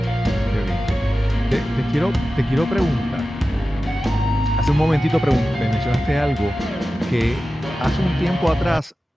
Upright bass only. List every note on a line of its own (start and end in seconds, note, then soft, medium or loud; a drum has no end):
0.00 0.24 A#1 medium
0.25 0.87 G1 loud
0.89 1.50 G#1 medium
1.51 2.13 A#1 medium
2.15 2.54 D#1 medium
2.57 muted upright bass stroke soft
2.78 3.40 F1 medium
3.41 4.03 G1 medium
4.04 4.66 G#1 loud
4.68 5.29 A#1 medium
5.31 5.92 C2 loud
5.94 6.55 D2 medium
6.58 7.19 F2 medium
7.21 7.82 D#2 medium
7.84 8.22 C#2 loud
8.26 muted upright bass stroke soft
8.48 8.79 A#1 medium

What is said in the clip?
Qué bien, qué bien. Te, quiero, te quiero preguntar. Hace un momentito me mencionaste algo que hace un tiempo atrás